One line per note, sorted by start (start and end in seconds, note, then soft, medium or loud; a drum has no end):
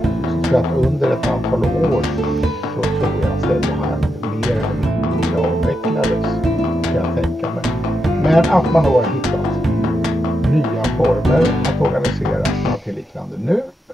0.04 0.24 A1 medium
0.04 1.23 A2 medium
0.04 0.23 E3 medium
0.04 0.24 A3 medium
0.04 0.23 C4 medium
0.04 1.24 E4 medium
0.04 0.22 E4 medium
0.04 cajon bass medium
0.24 0.90 E2 medium
0.24 0.43 A3 soft
0.24 0.44 C4 soft
0.24 0.43 E4 soft
0.24 cajon slap soft
0.44 0.63 E3 soft
0.44 0.63 A3 soft
0.44 0.64 C4 soft
0.44 0.63 E4 soft
0.44 cajon slap medium
0.44 clap medium
0.64 0.83 A3 soft
0.64 0.83 C4 soft
0.64 0.83 E4 soft
0.83 muted nylon-string guitar stroke soft
0.83 cajon bass medium
1.04 1.62 E3 medium
1.04 1.64 A3 soft
1.04 1.65 C4 soft
1.04 1.63 E4 soft
1.23 1.57 A1 medium
1.23 1.44 B2 medium
1.23 cajon slap medium
1.23 clap medium
1.44 1.64 A2 medium
1.64 1.85 G1 medium
1.64 3.21 G2 medium
1.64 2.03 C3 medium
1.64 2.03 G3 medium
1.64 2.04 C4 medium
1.64 2.03 D4 medium
1.64 2.31 F4 medium
1.64 2.02 G4 medium
1.64 cajon bass medium
1.84 2.49 D2 medium
1.84 cajon slap soft
1.91 2.17 G4 medium
2.03 2.24 C4 soft
2.03 2.23 D4 soft
2.03 2.23 G4 soft
2.03 cajon slap medium
2.03 clap medium
2.18 2.43 A4 medium
2.24 2.43 C4 soft
2.24 2.43 D4 soft
2.24 2.43 G4 soft
2.43 2.83 B4 loud
2.43 muted nylon-string guitar stroke soft
2.43 cajon bass medium
2.43 cajon slap soft
2.64 4.22 D3 medium
2.83 3.17 G1 medium
2.83 2.89 G3 soft
2.83 2.90 C4 soft
2.83 2.90 D4 soft
2.83 2.91 G4 soft
2.83 3.03 A4 medium
2.83 cajon slap medium
2.83 clap medium
2.90 2.94 G3 soft
2.90 2.94 C4 soft
2.90 2.95 D4 soft
2.90 2.95 G4 soft
2.95 2.98 G3 soft
2.95 2.99 C4 soft
2.95 2.99 D4 medium
2.95 2.99 G4 medium
3.00 3.03 G3 soft
3.00 3.03 C4 medium
3.00 3.04 D4 medium
3.00 3.04 G4 medium
3.00 3.22 G4 medium
3.04 3.22 C3 medium
3.04 3.23 G3 medium
3.04 3.23 C4 medium
3.04 3.24 D4 medium
3.04 3.24 G4 medium
3.23 3.45 G1 medium
3.23 4.81 G2 medium
3.23 3.63 C3 medium
3.23 3.63 G3 medium
3.23 3.63 C4 medium
3.23 3.64 D4 medium
3.23 3.43 G4 medium
3.23 3.62 G4 medium
3.23 cajon bass medium
3.43 4.09 D2 medium
3.43 3.63 F4 medium
3.63 3.84 C4 soft
3.63 3.84 D4 soft
3.63 4.44 G4 medium
3.63 3.82 G4 soft
3.63 cajon slap medium
3.63 clap medium
3.83 4.03 C4 soft
3.83 4.03 D4 soft
3.83 4.03 G4 soft
3.83 cajon slap soft
4.03 muted nylon-string guitar stroke soft
4.03 cajon bass medium
4.23 4.83 D3 medium
4.43 4.76 G1 medium
4.43 4.49 G3 soft
4.43 4.49 C4 soft
4.43 4.50 D4 soft
4.43 4.50 G4 soft
4.43 cajon slap medium
4.43 clap medium
4.50 4.53 G3 soft
4.50 4.54 C4 soft
4.50 4.54 D4 soft
4.50 4.55 G4 soft
4.55 4.58 G3 soft
4.55 4.58 C4 medium
4.55 4.59 D4 soft
4.55 4.59 G4 soft
4.59 4.63 G3 medium
4.59 4.63 C4 medium
4.59 4.63 D4 medium
4.59 4.64 G4 medium
4.63 4.83 C3 medium
4.63 4.83 G3 medium
4.63 5.11 C4 soft
4.63 4.83 C4 medium
4.63 4.83 D4 medium
4.63 4.83 G4 medium
4.83 5.04 A1 medium
4.83 6.43 A2 medium
4.83 5.23 E3 medium
4.83 5.23 A3 medium
4.83 5.24 C4 medium
4.83 5.17 E4 medium
4.83 5.24 E4 medium
4.83 cajon bass medium
5.04 5.70 E2 medium
5.11 5.24 G4 medium
5.18 5.36 A4 medium
5.23 5.43 E3 soft
5.23 5.43 A3 soft
5.23 5.43 C4 soft
5.23 5.42 E4 soft
5.23 5.78 G4 medium
5.23 cajon slap medium
5.23 clap medium
5.37 5.64 A4 medium
5.43 5.63 A3 soft
5.43 5.63 C4 soft
5.43 5.63 E4 soft
5.63 5.84 B4 medium
5.63 muted nylon-string guitar stroke soft
5.63 cajon bass medium
5.63 cajon slap soft
5.84 6.42 A3 medium
5.84 6.44 A4 medium
6.03 6.37 A1 medium
6.03 6.24 A3 soft
6.03 6.23 C4 soft
6.03 6.23 E4 soft
6.03 6.24 G4 medium
6.03 cajon slap medium
6.03 clap medium
6.24 6.44 A3 soft
6.24 6.44 C4 soft
6.24 6.43 E4 soft
6.24 6.44 F4 medium
6.44 6.64 A1 medium
6.44 7.64 A2 medium
6.44 6.83 E3 medium
6.44 6.84 A3 medium
6.44 6.84 C4 medium
6.44 6.57 E4 medium
6.44 6.84 E4 medium
6.44 cajon bass medium
6.51 6.98 D4 medium
6.58 7.65 E4 medium
6.64 7.30 E2 medium
6.64 cajon slap soft
6.84 7.03 E3 soft
6.84 7.04 A3 soft
6.84 7.04 C4 soft
6.84 7.03 E4 soft
6.84 cajon slap medium
6.84 clap medium
7.04 7.24 A3 soft
7.04 7.24 C4 soft
7.04 7.23 E4 soft
7.04 cajon slap soft
7.24 muted nylon-string guitar stroke soft
7.24 cajon bass medium
7.24 cajon slap soft
7.44 8.02 E3 medium
7.64 7.97 A1 medium
7.64 7.84 B2 medium
7.64 7.85 A3 soft
7.64 7.84 C4 soft
7.64 7.83 E4 soft
7.64 cajon slap medium
7.64 clap medium
7.85 8.05 A2 medium
7.85 8.05 A3 soft
7.85 8.04 C4 soft
7.85 8.04 E4 soft
8.04 8.27 G1 medium
8.04 9.63 G2 medium
8.04 8.24 C3 medium
8.04 8.24 G3 medium
8.04 8.24 C4 medium
8.04 8.24 D4 medium
8.04 8.72 F4 loud
8.04 8.23 G4 medium
8.04 cajon bass medium
8.24 8.91 D2 medium
8.24 8.44 C4 soft
8.24 8.44 D4 soft
8.24 8.44 G4 soft
8.24 cajon slap soft
8.32 8.65 G4 medium
8.44 muted nylon-string guitar stroke soft
8.44 cajon slap medium
8.44 clap medium
8.64 8.85 C4 soft
8.64 8.84 D4 soft
8.64 8.84 G4 soft
8.64 8.84 B4 medium
8.64 cajon slap soft
8.84 9.04 C3 medium
8.84 9.04 G3 medium
8.84 9.05 C4 medium
8.84 9.04 D4 medium
8.84 9.03 G4 medium
8.84 9.04 A4 loud
8.84 cajon bass medium
9.04 9.65 D3 medium
9.04 9.24 C4 soft
9.04 9.24 D4 soft
9.04 9.24 G4 soft
9.04 9.45 G4 medium
9.24 9.58 G1 medium
9.24 9.65 F4 medium
9.24 muted nylon-string guitar stroke medium
9.24 cajon slap medium
9.24 clap medium
9.45 9.65 C4 soft
9.45 9.65 D4 soft
9.45 11.25 E4 medium
9.45 9.64 G4 soft
9.64 9.85 A1 medium
9.64 10.85 A2 medium
9.64 9.84 E3 medium
9.64 9.84 A3 medium
9.64 11.23 A3 soft
9.64 9.84 C4 medium
9.64 11.23 C4 soft
9.64 9.84 E4 medium
9.64 cajon bass medium
9.84 10.51 E2 medium
9.84 10.04 A3 soft
9.84 10.05 C4 soft
9.84 10.04 E4 soft
9.84 cajon slap soft
10.04 muted nylon-string guitar stroke soft
10.04 cajon slap medium
10.04 clap medium
10.24 10.44 A3 soft
10.24 10.45 C4 soft
10.24 10.44 E4 soft
10.44 10.64 E3 medium
10.44 10.64 A3 medium
10.44 10.64 C4 medium
10.44 10.63 E4 medium
10.44 cajon bass medium
10.64 11.23 E3 medium
10.64 10.84 A3 soft
10.64 10.85 C4 soft
10.64 10.84 E4 soft
10.84 11.18 A1 medium
10.84 11.04 B2 medium
10.84 muted nylon-string guitar stroke soft
10.84 cajon slap medium
10.84 clap medium
11.05 11.24 A2 medium
11.05 11.25 A3 soft
11.05 11.25 C4 soft
11.05 11.24 E4 soft
11.05 cajon slap medium
11.25 11.91 G1 medium
11.25 11.44 B2 medium
11.25 11.35 D3 medium
11.25 11.35 G3 medium
11.25 11.36 B3 medium
11.25 11.36 G4 loud
11.25 cajon bass loud
11.36 11.39 D3 medium
11.36 11.40 G3 medium
11.36 11.40 B3 medium
11.36 11.40 G4 medium
11.40 11.44 D3 medium
11.40 11.45 G3 medium
11.40 11.45 B3 medium
11.40 11.45 G4 medium
11.45 11.64 B2 medium
11.45 11.64 D3 medium
11.45 11.65 G3 medium
11.45 11.65 B3 medium
11.45 11.64 G4 medium
11.45 clap medium
11.65 12.05 G3 medium
11.65 12.05 B3 soft
11.65 12.04 G4 medium
11.65 cajon slap loud
11.65 clap medium
12.05 12.71 G1 medium
12.05 muted nylon-string guitar stroke medium
12.05 clap medium
12.45 12.64 D3 medium
12.45 12.65 G3 medium
12.45 12.65 B3 medium
12.45 12.64 G4 medium
12.45 cajon slap loud
12.45 clap medium
12.65 12.76 G3 medium
12.65 12.76 B3 medium
12.65 12.76 G4 medium